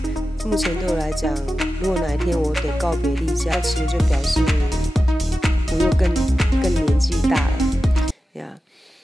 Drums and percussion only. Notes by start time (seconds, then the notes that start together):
0.04 shaker
0.16 shaker
0.40 shaker
0.52 shaker
0.64 clap, shaker
0.88 shaker
1.00 shaker
1.12 shaker
1.36 shaker
1.48 shaker
1.60 clap, shaker
1.84 shaker
1.96 shaker
2.08 shaker
2.20 clap
2.32 shaker
2.44 shaker
2.56 clap, shaker
2.80 shaker
2.92 shaker
3.04 shaker
3.16 clap
3.28 shaker
3.40 shaker
3.52 clap, shaker
3.76 shaker
3.88 shaker
4.00 kick, closed hi-hat, crash, shaker
4.12 clap, closed hi-hat
4.24 open hi-hat, shaker
4.36 closed hi-hat, shaker
4.48 kick, clap, closed hi-hat, shaker
4.60 closed hi-hat
4.72 open hi-hat, shaker
4.84 closed hi-hat, shaker
4.96 kick, closed hi-hat, shaker
5.20 open hi-hat, shaker
5.32 closed hi-hat, shaker
5.44 kick, clap, closed hi-hat, shaker
5.68 open hi-hat, shaker
5.80 closed hi-hat, shaker
5.92 kick, closed hi-hat, shaker
6.04 clap, closed hi-hat
6.16 open hi-hat, shaker
6.28 closed hi-hat, shaker
6.40 kick, clap, closed hi-hat, shaker
6.52 closed hi-hat
6.64 open hi-hat, shaker
6.76 closed hi-hat, shaker
6.88 kick, closed hi-hat, shaker
7.12 open hi-hat, shaker
7.24 closed hi-hat, shaker
7.36 kick, clap, closed hi-hat, shaker
7.60 open hi-hat, shaker
7.72 closed hi-hat, shaker
7.84 kick, closed hi-hat, shaker
7.96 clap, closed hi-hat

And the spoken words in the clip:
目前对我来讲，如果哪一天我得告别例假，那其实就表示我又更。更年纪大了，呀，